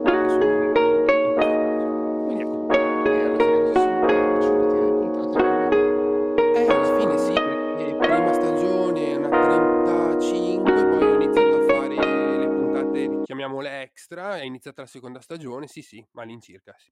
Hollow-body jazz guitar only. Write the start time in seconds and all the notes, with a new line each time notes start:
0.08 F#4
0.41 G#4
0.76 A#4
1.09 C#5
1.41 D#5
2.74 C#5
3.06 G#4
3.40 A#4
3.76 F#4
4.09 G#4
5.39 F#4
5.72 G#4
6.38 A#4
6.71 C#5
7.37 D#5
8.04 F5
9.30 D#5
10.68 F#4
11.02 G#4
11.37 A#4
11.69 C#5
12.03 D#5